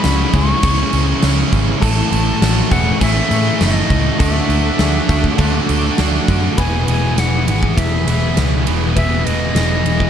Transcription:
Already playing: overdriven electric guitar C#3, distorted electric guitar G#3 C#4, analog synth pad G#3 E4 C#5 C#6, flute B5
0.02 picked electric bass C#2, distorted electric guitar C#3, overdriven electric guitar E3 G#3 C#4 E4, clean electric guitar F#4, snare, crash
0.32 picked electric bass C#2, overdriven electric guitar G#3 C#4 E4, clean electric guitar G#4, flute C#6, kick, crash
0.63 picked electric bass C#2, overdriven electric guitar C#3 E3 G#3 C#4 E4, clean electric guitar G#4, kick, crash
0.92 picked electric bass C#2, distorted electric guitar G#3 C#4, crash
1.22 picked electric bass C#2, distorted electric guitar C#3, overdriven electric guitar E3 G#3 C#4 E4, snare, crash
1.52 picked electric bass G#1, distorted electric guitar G#3 C#4, kick, crash
1.82 picked electric bass A1, overdriven electric guitar A2 E3 A3 C#4 E4, analog synth pad A3 C#6, clean electric guitar A4, flute A5, kick, crash
2.12 picked electric bass A1, distorted electric guitar E3 A3, crash
2.41 picked electric bass A1, distorted electric guitar A2, overdriven electric guitar E3 A3 C#4 E4, clean electric guitar F#4, snare, crash
2.71 picked electric bass E1, distorted electric guitar E3, overdriven electric guitar A3 C#4 E4, clean electric guitar G#4, flute F#5, kick, crash
3.00 picked electric bass A1, overdriven electric guitar A2 E3 A3 C#4 E4, clean electric guitar G#4, flute E5, kick, crash
3.31 picked electric bass A2, distorted electric guitar E3 A3, crash
3.60 picked electric bass F#1, distorted electric guitar A2, overdriven electric guitar E3 A3 C#4 E4, flute D#5, snare, crash
3.90 picked electric bass C#2, distorted electric guitar E3 A3, kick, crash
4.19 picked electric bass D2, overdriven electric guitar D3 A3 D4 F#4, clean electric guitar A4, flute E5, analog synth pad E5 F#5 D6, kick, crash
4.49 picked electric bass D2, distorted electric guitar A3 D4, crash
4.78 picked electric bass D2, overdriven electric guitar D3 A3 D4 F#4, clean electric guitar G#4, snare, crash
5.08 picked electric bass D2, overdriven electric guitar A3 D4 F#4, clean electric guitar A4, kick, crash
5.24 kick
5.38 picked electric bass D2, overdriven electric guitar D3 A3 D4 F#4, clean electric guitar A4, kick, crash
5.67 picked electric bass D2, distorted electric guitar A3 D4, crash
5.97 picked electric bass D2, overdriven electric guitar D3 A3 D4 F#4, snare, crash
6.27 picked electric bass F#2, distorted electric guitar A3 D4, kick, crash
6.58 picked electric bass E1, overdriven electric guitar E2 B2 E3 G#3 B3 E4, analog synth pad E4 B4 G#5 D#6, clean electric guitar B4, flute G#5, kick, ride
6.87 picked electric bass E1, distorted electric guitar B2, overdriven electric guitar E3 G#3 B3 E4, flute G#5, ride
7.16 picked electric bass E1, distorted electric guitar E2 B2, overdriven electric guitar E3 G#3 B3 E4, clean electric guitar G#4, flute F#5, snare, ride
7.46 picked electric bass G#1, distorted electric guitar B2 E3, flute F#5, ride
7.63 kick
7.77 picked electric bass E1, clean electric guitar E4, flute E5, kick, ride
8.07 picked electric bass E1, distorted electric guitar B2, overdriven electric guitar E3 G#3 B3 E4, ride
8.36 picked electric bass C#2, distorted electric guitar E2 B2, overdriven electric guitar E3 G#3 B3 E4, clean electric guitar B4, snare, ride
8.65 picked electric bass E1, distorted electric guitar E2 B2, overdriven electric guitar E3 G#3 B3 E4, ride
8.95 picked electric bass E1, overdriven electric guitar E2 B2 E3 G#3 B3 E4, clean electric guitar B4, flute E5, kick, ride
9.25 picked electric bass E1, distorted electric guitar B2, overdriven electric guitar E3 G#3 B3 E4, flute D#5, ride
9.55 picked electric bass E1, distorted electric guitar E2 B2, overdriven electric guitar E3 G#3 B3 E4, clean electric guitar G#4, snare, ride
9.84 picked electric bass E1, distorted electric guitar B2 E3, ride
10.00 kick

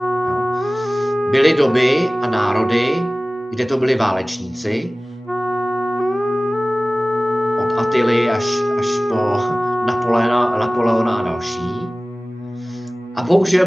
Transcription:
Already playing: cello section B2, duduk F#4
0.64 duduk G#4
0.75 duduk A4
0.86 duduk G#4
1.64 duduk F#4
2.59 cello section B2
5.28 duduk F#4
6.00 duduk G4
6.20 duduk G#4
6.54 duduk A4
8.40 duduk G#4
9.13 duduk F#4

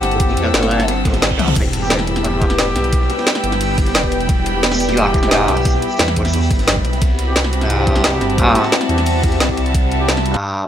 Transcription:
Already playing: analog synth pad G3 C4 E4 C5, brass ensemble C4 E4 G4, string section F#5 A5 E6
0.03 detuned saw bass G1, snare, closed hi-hat, ride
0.11 closed hi-hat
0.20 kick, closed hi-hat, ride
0.28 snare
0.37 detuned saw bass E2, closed hi-hat, ride
0.45 brass ensemble C4 E4 G4
0.54 detuned saw bass G1, snare, closed hi-hat, ride
0.63 snare, closed hi-hat
0.71 closed hi-hat, ride
0.80 snare, closed hi-hat
0.88 snare, closed hi-hat, ride, reverse cymbal
1.05 kick, snare, closed hi-hat, ride
1.13 snare, closed hi-hat, ride
1.22 snare, closed hi-hat, ride
1.31 kick
1.39 detuned saw bass C2, closed hi-hat, high tom, ride
1.48 closed hi-hat, mid tom
1.56 detuned saw bass E1, analog synth pad G3 B3 B4, string section G4, kick, closed hi-hat, crash, ride
1.73 closed hi-hat, ride
1.79 brass ensemble B3 E4 G4, string section B5
1.90 detuned saw bass E1, snare, closed hi-hat, ride
1.99 snare
2.07 brass ensemble B3 E4 G4, closed hi-hat, ride
2.16 snare, closed hi-hat
2.24 detuned saw bass E1, closed hi-hat, ride
2.42 kick, closed hi-hat, ride
2.50 string section G5, snare, closed hi-hat
2.58 snare, closed hi-hat, ride
2.67 snare
2.75 detuned saw bass B1, snare, closed hi-hat, ride
2.84 closed hi-hat
2.93 kick, closed hi-hat, ride
3.01 snare
3.10 snare, closed hi-hat, ride
3.18 brass ensemble B3 E4 G4, snare, ride
3.27 snare, closed hi-hat, ride
3.35 snare, closed hi-hat
3.43 detuned saw bass G1, brass ensemble B3 E4 G4, closed hi-hat, ride
3.52 snare, closed hi-hat
3.61 closed hi-hat, open hi-hat
3.78 brass ensemble B3 E4 G4, kick, closed hi-hat, ride
3.86 snare, closed hi-hat
3.94 detuned saw bass E1, snare, closed hi-hat, ride
4.03 brass ensemble B3 E4 G4, kick, snare
4.11 closed hi-hat, ride
4.20 closed hi-hat
4.29 detuned saw bass E1, analog synth pad E5, kick, closed hi-hat, ride
4.46 closed hi-hat, ride
4.54 brass ensemble B3 E4 G4
4.63 detuned saw bass E1, snare, closed hi-hat, ride
4.72 snare
4.80 brass ensemble B3 E4 G4, closed hi-hat, ride
4.89 snare, closed hi-hat
4.97 detuned saw bass E1, closed hi-hat, ride
5.14 kick, closed hi-hat, ride
5.23 snare, closed hi-hat
5.31 snare, closed hi-hat, ride
5.40 snare
5.48 detuned saw bass B1, snare, closed hi-hat, ride
5.57 closed hi-hat
5.65 kick, closed hi-hat, ride
5.74 snare
5.82 closed hi-hat, ride
5.91 brass ensemble B3 E4 G4
5.99 detuned saw bass E2, snare, closed hi-hat, ride
6.08 snare, closed hi-hat
6.16 kick, closed hi-hat, ride
6.25 snare, closed hi-hat
6.33 closed hi-hat, open hi-hat
6.51 detuned saw bass G1, kick, closed hi-hat, ride
6.59 snare, closed hi-hat
6.67 snare, closed hi-hat, ride
6.76 kick, snare
6.85 detuned saw bass B1, closed hi-hat, ride
6.93 snare, closed hi-hat
7.01 detuned saw bass C2, analog synth pad G3 C4 E4 C5, string section F#4, kick, closed hi-hat, ride
7.19 closed hi-hat, ride
7.27 brass ensemble C4 E4 G4
7.36 detuned saw bass C2, snare, closed hi-hat, ride
7.44 string section E5, snare
7.51 brass ensemble C4 E4 G4, string section A5, closed hi-hat, ride
7.61 snare, closed hi-hat
7.70 detuned saw bass C2, closed hi-hat, ride
7.87 kick, closed hi-hat, ride
7.96 snare, closed hi-hat
8.04 snare, closed hi-hat, ride
8.12 snare
8.21 detuned saw bass G1, snare, closed hi-hat, ride
8.30 closed hi-hat
8.38 kick, closed hi-hat, ride
8.47 snare
8.55 snare, closed hi-hat, ride
8.63 brass ensemble C4 E4 G4, snare, ride
8.72 snare, closed hi-hat, ride
8.81 snare, closed hi-hat
8.89 detuned saw bass E2, brass ensemble C4 E4 G4, closed hi-hat, ride
8.98 snare, closed hi-hat
9.06 closed hi-hat, open hi-hat
9.23 brass ensemble C4 E4 G4, kick, closed hi-hat, ride
9.32 snare, closed hi-hat
9.40 detuned saw bass C2, snare, closed hi-hat, ride
9.49 brass ensemble C4 E4 G4, kick, snare
9.57 closed hi-hat, ride
9.66 closed hi-hat
9.74 detuned saw bass C2, analog synth pad B4, kick, closed hi-hat, ride
9.92 closed hi-hat, ride
10.00 brass ensemble C4 E4 G4
10.08 detuned saw bass C2, snare, closed hi-hat, ride
10.17 snare
10.26 closed hi-hat, ride

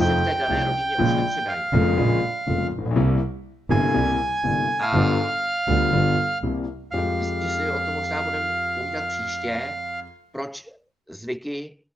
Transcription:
0.00 grand piano F2 C3 F3 A3 D#4, double bass F2, bandoneon G5
0.49 grand piano C2 C3 F3 A3 D#4, double bass C2
0.98 double bass A#1, grand piano A#1 A#2 C#3 G#3 A#3 F4
1.48 bandoneon F5
1.73 grand piano F1 F2 C#3 G#3 A#3 F4, double bass F1
1.97 grand piano A#1 A#2 C#3 G#3 A#3 F4, double bass A#1
2.46 grand piano F1 F2 C#3 G#3 A#3 F4, double bass F1
2.73 double bass A#1
2.78 grand piano A1
2.85 grand piano A#1
2.91 grand piano B1
2.96 grand piano C2 C3 G3 A#3 E4, double bass C2
3.70 double bass G1, grand piano G1 G2 C3 G3 A#3 E4, bandoneon G#5
3.94 grand piano C2 C3 G3 A#3 E4, double bass C2
4.43 grand piano G1 G2 C3 G3 A#3 E4, double bass G1
4.82 bandoneon F5
4.93 double bass G1, grand piano G1 G2 D3 G3 B3 F4
5.68 double bass D2, grand piano D2 D3 G3 B3 F4
5.92 double bass G1, grand piano G1 G2 D3 G3 B3 F4
6.42 double bass C2, grand piano C2 C3 G3 A#3 E4
6.91 double bass F2, grand piano F2 G#3 F4 G4, bandoneon F5

